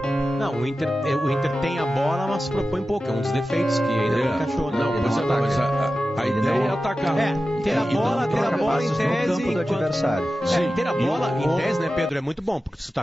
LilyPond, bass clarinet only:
\new Staff \with { instrumentName = "Bass clarinet" } { \clef bass \time 7/8 \key ees \mixolydian \tempo 4 = 122 des4. aes,4 des4 | des4. aes,4 c4 | bes,4. f,4 bes,4 | des4. aes,4 des4 |
ees4. bes,4 ees8 r8 | ees4. bes,4 ees8 r8 | f4. c4 f8 r8 | }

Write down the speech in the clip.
Não, o Inter, é, o Inter tem a bola, mas se propõe pouco. É um dos defeitos que ainda é. não encaixou, né? Não, ele pois não é, não, mas a, a, a ideia não... é atacar. É, ter a bola, ter a bola em tese... no campo do adversário. É, Sim. ter a bola o, em tese, né, Pedro, é muito bom, porque se tu tá